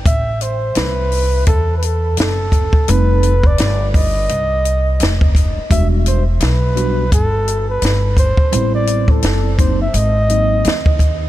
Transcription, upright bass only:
X:1
M:4/4
L:1/16
Q:"Swing 16ths" 1/4=85
K:Ador
V:1 name="Upright bass" clef=bass
A,,,4 C,,4 E,,4 F,,,3 z | =F,,,4 G,,,4 C,,4 F,,,3 z | E,,,4 B,,,4 G,,,4 G,,,3 z | A,,,4 F,,,4 _A,,,4 _E,,4 |]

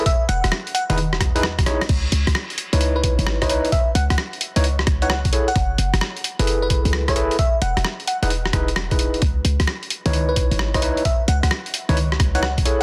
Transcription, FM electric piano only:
X:1
M:4/4
L:1/16
Q:"Swing 16ths" 1/4=131
K:C#m
V:1 name="FM electric piano"
e z f z3 f f z8 | z8 z B z3 c z2 | e z f f z6 z f z3 f- | f3 z6 B B z2 c z2 |
e z f z3 f f z8 | z8 z B B z2 c z2 | e z f f z6 z f f z3 |]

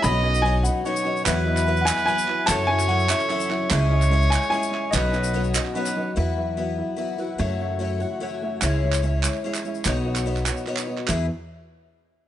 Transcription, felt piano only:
X:1
M:3/4
L:1/8
Q:1/4=146
K:E
V:1 name="Felt piano"
[F,CDBd] [F,CDBd] [F,CDB] [F,CDBd] [F,CDBf] [F,CDBd] | [F,B,EBe] [F,B,EBd] [F,B,EBe] [F,Ed] [F,B,EBe] [F,B,EBe] | [F,CEAe] [F,CEAe] [F,CEAe] [F,CEAe] [F,CEAe] [F,CEAf] | [G,CEce] [G,CEcd] [G,CEce] [G,CEcf] [G,CEce] [G,CEce] |
[F,CDBd] [F,CDBd] [F,CDBf] [F,CDBd] [F,CDBf] [F,CDBd] | [F,EBe] [F,EBe] [F,EBe] [F,EBe] [F,EBe] [F,EBf] | [A,Fce] [A,Fce] [A,Fce] [A,Fcf] [A,Fcf] [A,Fce] | [G,Ece] [G,Ece] [G,Ece] [G,Ece] [G,Ece] [G,Ece] |
[B,Fcd] [B,Fcd] [B,Fcd] [B,Fcf] [B,Fcd] [B,Fcd] | [B,EGe] z4 z |]
V:2 name="Felt piano" clef=bass
[B,,,B,,]6 | E,,6 | [F,,,F,,]6 | [C,,C,]6 |
[B,,,B,,]6 | E,,6 | [F,,,F,,]6 | [C,,C,]6 |
[B,,,B,,]6 | E,, z4 z |]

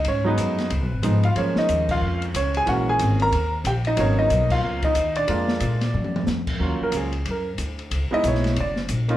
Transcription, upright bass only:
X:1
M:4/4
L:1/8
Q:"Swing" 1/4=183
K:Ebm
V:1 name="Upright bass" clef=bass
A,,2 G,,2 (3D,, C,, A,,, A,,2 | G,, z E,,2 F,,2 D,,2 | B,,,2 A,,,2 E,,2 B,,,2 | A,,,2 C,,2 D,,2 E,,2 |
F,,2 B,,2 G,,2 F,,2 | E,, z D,,2 G,,2 =D,,2 | D,, z C,,2 G,,,2 B,,,2 |]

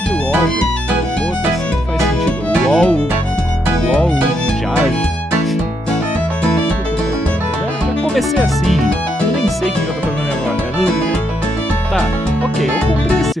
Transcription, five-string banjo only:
X:1
M:4/4
L:1/8
Q:1/4=216
K:A
V:1 name="Five-string banjo"
z2 [B,E] z3 [B,E] z | z2 [B,E] z3 [B,E] z | z2 [A,CE] z3 [A,CE] z | z2 [B,E] z3 [B,E] z |
z2 [A,CE] z3 [A,CE] z | E,2 C A E A, A E | A, E A, C E A A, E | A,2 A, D F A A, F |
E, E E E E B, E E | A,2 A, C E A A, E | C E A E A A, A C | F, F D A F A, A F |]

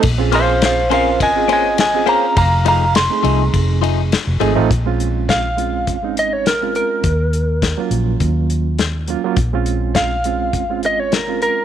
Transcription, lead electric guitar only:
X:1
M:4/4
L:1/16
Q:"Swing 16ths" 1/4=103
K:Bbm
V:1 name="Lead electric guitar"
z2 [cf]2 [cf]2 [cf]2 [ea]2 [ea]2 [ea]2 [fb]2 | [fb]2 [fb]2 c'8 z4 | z4 f6 e d B2 B2- | B6 z8 z2 |
z4 f6 e d B2 B2 |]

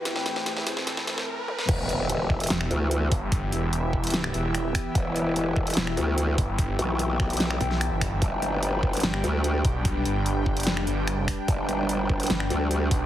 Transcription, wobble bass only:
X:1
M:4/4
L:1/8
Q:1/4=147
K:Em
V:1 name="Wobble bass" clef=bass
z8 | E,,,4 z D,,2 z | z8 | E,,,4 z D,,2 z |
z B,,,4 z3 | G,,,4 z D,,2 z | z8 | G,,,4 z D,,2 z |]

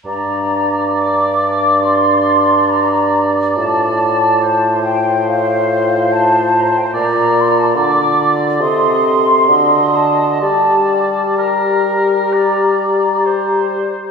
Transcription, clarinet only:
X:1
M:4/4
L:1/8
Q:1/4=69
K:Gm
V:1 name="Clarinet"
D8 | F8 | F2 F2 A2 ^F2 | G2 G4- G z |]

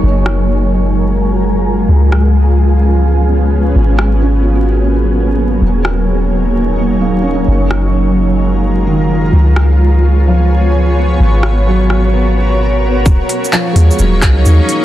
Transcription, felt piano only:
X:1
M:4/4
L:1/16
Q:"Swing 16ths" 1/4=129
K:Ebm
V:1 name="Felt piano"
z16 | z16 | z4 D F G4- G z4 z | z12 B, D E2- |
E3 z8 z E,4- | E, z6 z F,4- F, z3 | z4 G,4- G, z6 z | z4 F, A,3 G,4- G, z3 |]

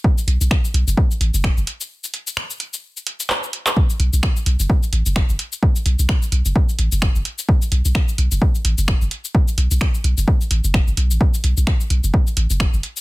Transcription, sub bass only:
X:1
M:4/4
L:1/16
Q:"Swing 16ths" 1/4=129
K:Clyd
V:1 name="Sub bass" clef=bass
z2 B,,, B,,, z2 B,,, F,,, z2 A,,, F,,, z F,,, z2 | z16 | z2 B,,, B,,, z2 B,,, F,,, z2 A,,, F,,, z F,,, z2 | z2 B,,, B,,, z2 B,,, F,,, z2 A,,, F,,, z F,,, z2 |
z2 B,,, B,,, z2 B,,, F,,, z2 A,,, F,,, z F,,, z2 | z2 B,,, B,,, z2 B,,, F,,, z2 A,,, F,,, z F,,, B,,, A,,, | z2 B,,, B,,, z2 B,,, F,,, z2 A,,, F,,, z F,,, z2 |]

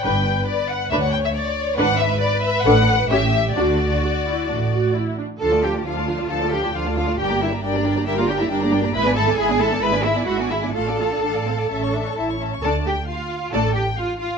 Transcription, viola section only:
X:1
M:4/4
L:1/16
Q:1/4=135
K:D
V:1 name="Viola section"
[DB]2 z6 [DB]2 z6 | [DB]2 z6 [DA]2 z2 [CG]2 z2 | [DF]2 z2 F2 E2 D2 F2 E2 D2 | [K:Dm] [F,D] [A,F] [F,D] [A,F] [F,D] [A,F] [F,D] [A,F] [F,D] [A,F] [F,D] [A,F] [F,D] [A,F] [F,D] [A,F] |
[G,D] [B,G] [G,D] [B,G] [G,D] [B,G] [G,D] [B,G] [G,D] [B,G] [G,D] [B,G] [G,D] [B,G] [G,D] [B,G] | [^G,E] [=B,D] [G,E] [B,D] [G,E] [B,D] [G,E] [B,D] [G,E] [B,D] [G,E] [B,D] [G,E] [B,D] [G,E] [B,D] | [A,F] [DA] [A,F] [DA] D2 C2 ^C2 D2 E2 C2 | [A,D]2 z6 [A,D]2 z6 |]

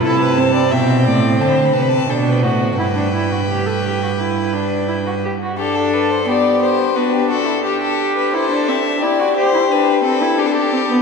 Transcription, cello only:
X:1
M:4/4
L:1/8
Q:1/4=87
K:G
V:1 name="Cello" clef=bass
C,2 B,, A,, D, C, B,, A,, | G,,6- G,, z | z8 | z8 |]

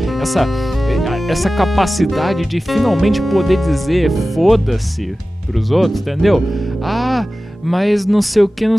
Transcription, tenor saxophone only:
X:1
M:3/4
L:1/8
Q:"Swing" 1/4=175
K:Bbdor
V:1 name="Tenor saxophone"
C4 D E | F2 A3 z | C2 z D2 D- | D4- D z |
z6 | z6 | z6 | z6 |]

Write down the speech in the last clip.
Essa, essa capacidade de finalmente poder dizer foda-se pros outros, entendeu? Ah, mas não sei o que, não